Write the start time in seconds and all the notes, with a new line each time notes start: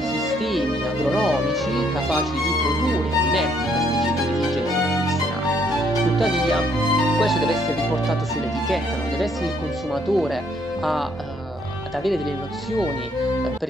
Already playing: D#4
0.02 C#2 C#3 A#3 A#4 C#5 F5
0.29 C#5
0.54 C2 C3 A3 D#4 C5 D#5
0.96 F5
1.07 G3 D#5
1.33 D5
1.59 C#2 C#3 F3 F4 G#4 A#4 C#5
1.99 F5
2.10 D#2 F#3 D#4 F#4 A#4 D#6
2.37 C#6
2.62 G#3 D#4 C6
2.87 A#5
3.13 A#3 D#4 F#4 D#5 A#5
3.39 F#5
3.65 F1 F2 F4 D5 G#5
4.04 A#5
4.16 D4 F4 G#4 C5 G#5
4.42 G5
4.67 F#1 F#2 D#4 A#4 D#5 F#5
5.07 A#5
5.18 G1 G2 A#3 G4 D5 C6
5.45 A#5
5.69 A#1 A#2 D4 F4 D5 A5
5.96 G5
6.21 C2 C3 D#4 G4 C5 G5
6.49 D#5
6.74 A1 A2 C4 D#4 F4 C5 C6
7.00 A#5
7.26 C4 F4 D5 A5
7.51 F5
7.77 A#1 A#2 A#3 D4 G4 D5 F5
8.04 D5
8.30 D2 A#3 D4 F4 F5 A#5
8.56 A5
8.82 A#3 D4 A#4 F5 G5
9.09 F5
9.36 D#2 C4 G4 C5 D#5
9.64 D5
9.91 F1 F2 A3 C4 F4 C5
10.47 A2
10.75 G2
11.02 F2
11.30 D#2
11.57 G1 G2 G3 G4
11.97 F2 F3 F4
12.10 G1 G2 G3 G4
12.50 A2 A3 A4
12.62 A#1 A#2 A#3 A#4
13.14 C2 C3 C4 C5
13.53 A2 A3 A4